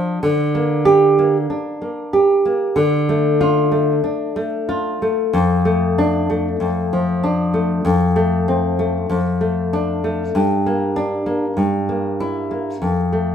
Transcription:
nylon-string guitar
Already playing: F3 D4
0.23 D3
0.55 A#3
0.85 G4
1.18 A#3
1.50 D4
1.81 A#3
2.13 G4
2.45 A#3
2.76 D3
3.09 A3
3.41 F4
3.71 A3
4.04 D4
4.36 A3
4.69 F4
5.02 A3
5.33 F2
5.65 A3
5.98 D4
6.30 A3
6.60 F2
6.93 F3
7.24 D4
7.54 A3
7.85 F2
8.16 A3
8.48 C4
8.79 A3
9.10 F2
9.41 A3
9.73 D4
10.04 A3
10.35 G2
10.66 A#3
10.96 D4
11.26 A#3
11.57 G2
11.89 A#3
12.20 E4
12.51 A#3
12.82 F2
13.13 A3

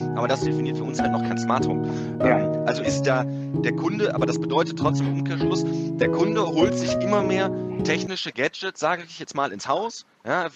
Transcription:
felt piano
Already playing: B2 D#3 D#4 F#4 F#5 G#5
0.41 D#3 D#4 F#4
0.99 A#2 F#5
1.58 D#3 D#4 F#4
2.20 D#3 D#4 F#4 D#5
2.85 C#3 C#5
3.54 E3 D#4 G#4
4.17 E3 D#4 G#4
4.81 C#3
5.40 E3 E4 G#4
6.01 E3 E4 G#4 B4
6.61 B2 C#5
6.88 D#5
7.20 F#3 D#4 G#4
7.79 F#3 D#4 G#4

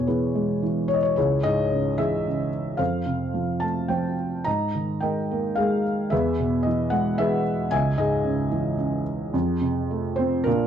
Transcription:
felt piano
Already playing: E2 B2 E4 G#4 C#5
0.07 E3 E4 G#4 B4
0.35 G#3
0.63 E3
0.88 C#5
0.94 D#5
1.03 C#5
1.16 C#2 E4 G#4 C#5
1.43 G#2 G#4 D#5
1.71 C#3
1.98 E3 G#4 E5
2.27 C#3
2.77 F2 A4 C5 F5
3.06 C3
3.34 F3
3.60 A3 A5
3.88 F3 C5 G5
4.44 G#2 D#5 A#5
4.75 D#3
5.00 G#3 A#4 D#5 G5
5.31 A#3
5.55 G#3 G#4 A#4 F5
6.10 E2 G#4 B4 E5
6.39 B2
6.63 E3 D#5
6.90 G#3 F#5
7.18 E3 G#4 B4 E5
7.71 C#2 D#5 E5 G#5
7.98 G#2 G#4 D#5
8.24 C#3
8.52 E3
8.78 C#3
9.34 F2
9.61 C3
9.91 A3
10.16 C4 C5
10.44 A#2 D4 F4 A#4

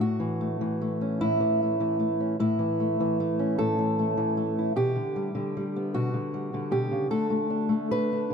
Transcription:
steel-string acoustic guitar
0.00 A2 F#4
0.20 E3
0.41 A3
0.61 E3
0.81 A3
1.01 C#4
1.21 A2 E4
1.40 E3
1.63 A3
1.80 E3
2.00 A3
2.20 C#4
2.40 A2 E4
2.59 E3
2.80 A3
3.00 E3
3.20 A3
3.39 C#4
3.58 A2 A4
3.79 E3
3.99 A3
4.17 E3
4.37 A3
4.58 E4
4.76 B2 G4
4.96 D3
5.16 G3
5.35 D3
5.57 G3
5.76 B3
5.94 B2 F#4
6.14 D3
6.34 G3
6.54 D3
6.71 B2 G4
6.91 C#3
7.11 D3 A3 D4 A4
7.30 A3
7.50 D4
7.69 A3
7.91 D4 B4
8.12 D4
8.30 D3

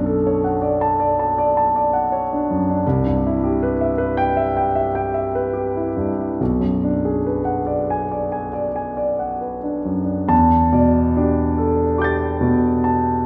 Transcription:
grand piano
Already playing: B1 F#2 D4
0.06 A4
0.27 C#5
0.44 F#5
0.62 D5
0.81 A5
1.00 D5
1.19 A5
1.38 D5
1.57 A5
1.76 D5
1.93 F#5
2.12 C#5
2.33 D4
2.50 F#2
2.70 D4
2.87 C2
3.06 G2
3.27 E4
3.44 G4
3.63 B4
3.81 E5
3.98 B4
4.17 G5
4.37 E5
4.57 G5
4.76 E5
4.95 G5
5.14 E5
5.35 B4
5.53 G4
5.77 E4
5.97 G2
6.18 E4
6.41 B1
6.60 F#2
6.84 D4
7.05 G#4
7.26 B4
7.45 F#5
7.67 D5
7.90 G#5
8.12 D5
8.32 G#5
8.53 D5
8.76 G#5
8.97 D5
9.19 F#5
9.41 B4
9.63 D4
9.85 F#2
10.05 D4
10.28 E2 A5
10.73 B2 D5
11.16 D4 G4
11.58 A4
11.98 G4 D6 G6
12.04 A6
12.41 B2
12.84 A5

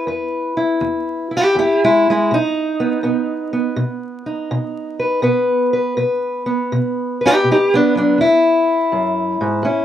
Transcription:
steel-string acoustic guitar
Already playing: E4
0.07 E2 B4
0.57 E4
0.81 E2
1.31 E4
1.37 E4 G4
1.55 E2 G4
1.59 E4
1.84 G#3 E4
2.10 G#3 E4
2.31 B2 D#4
2.80 B3
3.03 B2 B3
3.53 B3
3.76 B2
4.26 D#4
4.51 B2
4.99 B4
5.22 B2 B3 B4
5.73 B4
5.97 B2 B4
6.46 B3
6.72 B2
7.21 B4
7.26 D#4 G4
7.44 B2
7.51 D#4 G4
7.74 B3 D4
7.95 F#3 B3 D4
8.18 E2 E4
8.92 F#2
9.41 G#2
9.63 A2 C#4 E4

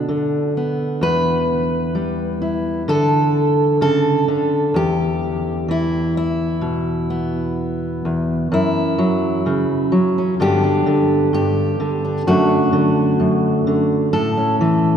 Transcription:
steel-string acoustic guitar
Already playing: D4
0.09 D3
0.57 B3
1.01 E2 B4
1.95 G3
2.42 E4
2.88 D3 A4
3.81 C#3 A4
4.28 D3
4.74 E2 G4
5.68 E3 E4
6.17 E4
6.61 B2
7.10 B3
8.05 E2
8.52 F#2 E4
8.98 F#3
9.46 C#3
9.92 F#3
10.18 C#4
10.40 G2 D3 B3 D4 G4
10.64 D4
10.87 D3
11.33 G2 G4
11.80 D3
12.05 D4
12.27 F#2 D3 A3 D4 F#4
12.73 D3
13.20 F#2
13.67 D3
14.13 A2 A4
14.37 C#4
14.61 E3

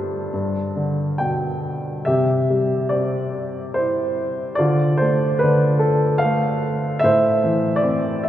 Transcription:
upright piano
Already playing: G2 G3 F4 A4 C5
0.33 G2
0.76 D3
1.18 B2 G5
2.05 C3 G4 E5
2.50 G3
2.89 C4 D5
3.74 E4 C5
4.55 D3 F4 D5
4.97 A3 C5
5.39 B4
5.43 D3
5.79 A4
6.18 F5
6.24 A3
6.99 E5
7.04 A2 C5
7.44 E3
7.76 D5
7.83 C4
8.23 E5

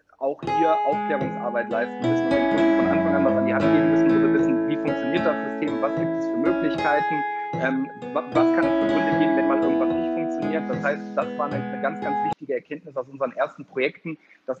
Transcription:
steel-string acoustic guitar
0.42 E2
0.47 G#4
0.92 G#3
1.21 E3
1.71 B3
2.02 B2 E4
2.31 C#4
2.51 G#3
2.58 E4
2.80 F#2
3.28 G#2
3.60 A2 E3 A3 C#4 E4
4.09 A3
4.39 E3
4.87 C#4
5.15 E2 A3
5.68 E4
5.97 E3
6.45 C#4
6.74 E2 G#4
7.53 E3
8.02 B3
8.32 B2 E4
8.62 C#4
8.81 G#3
8.89 E4
9.12 E3
9.62 B3
9.90 E2
10.42 G#3
10.73 E3
11.22 B3
11.51 B2 G#3
12.02 G#4

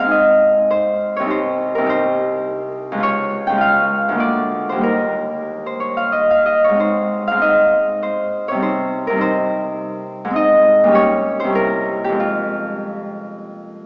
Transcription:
harp
Already playing: C5
0.00 G#2 C4 F5
0.05 D#4 G#4
0.11 D#5
0.71 C5
1.16 C2 C#5
1.22 C4 D#4
1.27 G4 C5
1.75 C2 A#4
1.81 C4 D#4
1.86 G4 C5
2.92 C#2 G#3
2.97 C#4 F4
3.03 C#5
3.47 C#2 G5
3.52 G#3 C#4
3.58 F4 F5
4.09 D2 G#3
4.15 A#3 F4
4.20 D5
4.69 D#2 C5
4.76 G3 A#3
4.81 D#4 A#4
5.66 C5
5.80 C#5
5.97 F5
6.12 D#5
6.31 F5
6.46 D#5
6.64 C#5
6.69 G#2 G#3
6.75 C4 D#4
6.80 C5
7.27 G#2 F5
7.34 G#3 C4
7.39 D#4 D#5
8.03 C5
8.48 C3 C#5
8.54 G3 C4
8.60 D#4 C5
9.07 C3 A#4
9.12 G3 C4
9.18 D#4 C5
10.25 G#2 G#3
10.30 C4 D#4
10.36 D#5
10.84 A#2 G3
10.89 C#4 G4
10.95 C#5
11.40 C5
11.44 C3 G3
11.50 C#4 E4
11.55 A#4
12.04 G4
12.09 F2 G#3
12.14 C4
12.20 F4

